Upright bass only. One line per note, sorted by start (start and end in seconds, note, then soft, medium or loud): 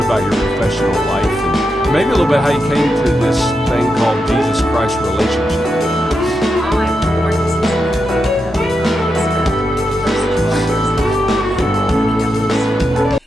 0.00 0.59 G1 medium
0.62 1.20 A1 medium
1.24 1.81 G1 medium
1.84 2.13 G1 medium
2.15 3.03 A1 medium
3.07 3.64 E1 medium
3.67 4.55 A1 medium
4.59 5.46 D2 medium
5.50 6.07 E2 medium
6.11 6.68 D2 medium
6.72 7.00 D2 medium
7.02 7.94 E2 medium
7.94 8.51 B1 medium
8.54 9.42 E2 medium
9.46 10.33 G1 medium
10.37 10.94 A1 medium
10.98 11.55 G1 medium
11.58 11.87 G1 medium
11.89 12.76 A1 medium
12.80 13.18 E1 medium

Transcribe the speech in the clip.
about your professional life and maybe a little bit how you came to this thing called Jesus Christ relationship. Um, I was born in Cincinnati, and uh, I spent first 12 years of my life at a Catholic school,